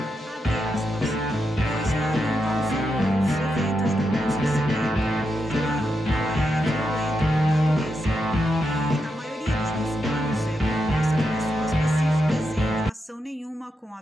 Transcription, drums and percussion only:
0.17 open hi-hat medium
0.45 kick loud
0.45 open hi-hat medium
0.74 open hi-hat medium
1.01 snare loud
1.01 open hi-hat medium
1.29 open hi-hat medium
1.57 kick loud
1.57 open hi-hat medium
1.84 kick loud
1.84 open hi-hat medium
2.13 snare loud
2.13 open hi-hat medium
2.42 open hi-hat medium
2.57 snare soft
2.71 snare medium
3.00 snare medium
3.28 snare medium
3.56 snare medium
3.85 snare medium
3.99 snare medium
4.13 snare medium
4.28 snare medium
4.42 snare loud
4.55 snare medium
4.68 snare loud
4.83 snare medium
4.96 kick loud
4.96 open hi-hat medium
5.26 open hi-hat medium
5.54 snare loud
5.54 open hi-hat medium
5.82 open hi-hat medium
6.09 kick loud
6.09 open hi-hat medium
6.37 kick loud
6.37 open hi-hat medium
6.66 snare loud
6.66 open hi-hat medium
6.93 open hi-hat medium
7.21 kick loud
7.21 open hi-hat medium
7.36 snare soft
7.48 open hi-hat medium
7.76 snare loud
7.76 open hi-hat medium
8.04 kick loud
8.04 open hi-hat medium
8.33 kick loud
8.33 open hi-hat medium
8.61 open hi-hat medium
8.90 snare loud
8.90 open hi-hat medium
9.18 open hi-hat medium
9.47 kick loud
9.47 open hi-hat medium
9.76 open hi-hat medium
10.03 snare loud
10.03 open hi-hat medium
10.32 open hi-hat medium
10.60 kick loud
10.60 open hi-hat medium
10.89 kick loud
10.89 open hi-hat medium
11.17 snare loud
11.17 open hi-hat medium
11.46 open hi-hat medium
11.60 snare soft
11.72 kick loud
11.72 open hi-hat medium
11.86 snare soft
12.00 open hi-hat medium
12.29 snare loud
12.29 open hi-hat medium
12.57 kick loud
12.57 open hi-hat medium
12.86 kick loud

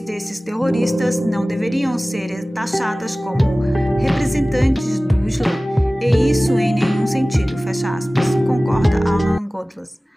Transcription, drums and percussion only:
3.40 kick loud
3.40 closed hi-hat medium
4.08 finger snap medium
4.08 snare medium
4.08 closed hi-hat medium
4.62 kick medium
4.76 closed hi-hat medium
5.10 kick medium
5.43 finger snap medium
5.43 snare loud
5.43 closed hi-hat medium
5.77 kick medium
6.12 kick loud
6.12 closed hi-hat medium
6.81 finger snap medium
6.81 snare medium
6.81 closed hi-hat medium
7.34 kick medium
7.48 closed hi-hat medium
8.15 finger snap medium
8.15 snare loud
8.15 closed hi-hat medium
8.84 kick loud
8.84 closed hi-hat medium
8.84 shaker medium
9.06 shaker soft
9.19 shaker medium

